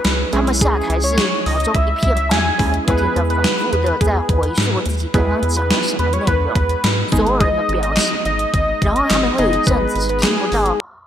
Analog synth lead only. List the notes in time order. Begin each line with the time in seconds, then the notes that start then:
Already playing: B4
0.61 G#4
1.04 C#5
1.46 D#5
1.75 E5
2.03 E5
2.31 G#5
2.88 B4
3.30 B4
3.73 B4
4.01 G#4
4.29 B4
5.14 B4
5.57 B4
5.99 B4
6.13 C#5
6.28 B4
6.56 B4
7.41 D#5
7.83 D#5
8.26 D#5
8.54 D#5
8.96 D#5
9.39 D#5
9.67 B4
10.09 B4
10.24 G#4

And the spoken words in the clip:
他们下台是脑中一片空白，不停的反复的在回溯自己刚刚讲了什么内容，所有人的表情，然后他们会有一阵子是听不到。